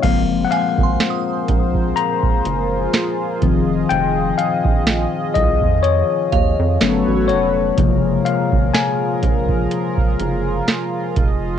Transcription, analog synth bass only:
0.04 F#1
0.78 G#1
1.49 A#1
2.23 F#1
2.46 F#1
3.42 F1
3.91 F1
4.65 A#1
5.36 C2
5.62 F2
6.33 D#2
6.59 F2
6.81 G1
7.08 A1
7.30 F1
7.78 F#1
8.52 G#1
9.23 A#1
9.98 F#1
10.20 F#1
11.17 F1

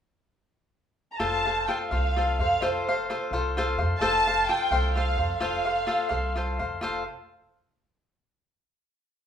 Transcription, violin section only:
1.12 A#5
1.18 A5
1.68 G5
1.90 F5
2.40 F5
2.62 C5
4.00 A5
4.47 G5
4.94 F5
5.38 F5

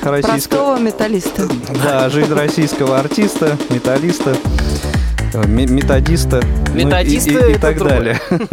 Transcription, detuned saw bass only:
0.27 C2
0.51 C2
0.90 C2
1.25 G1
1.88 G1
2.48 G1
2.86 G1
3.22 D2
4.20 G2
4.45 D2
4.83 D2
5.18 A1
5.81 C2
6.41 D2
6.80 D2
7.15 A1

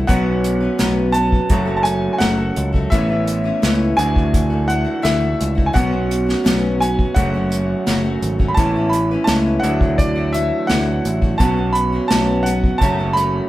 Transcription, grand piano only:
0.07 F#5
1.12 A5
1.77 A5
1.83 G#5
2.13 G#5
2.18 F#5
2.90 E5
3.97 G#5
4.68 F#5
5.03 E5
5.66 G#5
5.74 F#5
6.80 G#5
7.14 F#5
8.48 B5
8.54 A5
8.90 B5
9.24 A5
9.60 F#5
9.98 D5
10.33 E5
10.67 F#5
11.38 A5
11.73 B5
12.08 A5
12.43 F#5
12.78 A5
13.13 B5

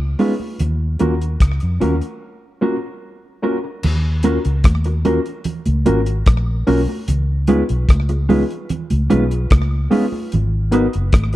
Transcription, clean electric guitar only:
0.19 G#3 C#4 F4 B4
0.40 muted clean electric guitar stroke
1.00 A#3 C#4 F#4 A#4
1.81 A#3 C#4 F#4 A#4
2.62 A#3 C#4 F#4 A#4
3.43 A#3 C#4 F#4 A#4
3.64 muted clean electric guitar stroke
4.24 A#3 C#4 F#4 A#4
4.86 muted clean electric guitar stroke
5.05 A#3 C#4 F#4 A#4
5.86 A#3 C#4 F#4 A#4
6.67 A#3 C#4 F#4 A#4
6.88 muted clean electric guitar stroke
7.48 G#3 C#4 F4 B4
8.09 muted clean electric guitar stroke
8.29 G#3 C#4 F4 B4
9.10 G#3 C#4 F4 B4
9.91 G#3 C#4 F4 B4
10.12 muted clean electric guitar stroke
10.73 B3 D#4 F#4 B4

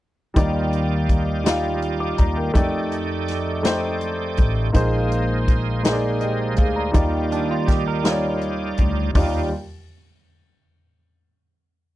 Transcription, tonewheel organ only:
0.37 G3 D#4 F4 D5
2.55 A3 D#4 G4 D5
4.75 G#3 A#3 D#4 C5
6.94 G3 D#4 F4 D5
9.15 G3 D#4 F4 D5

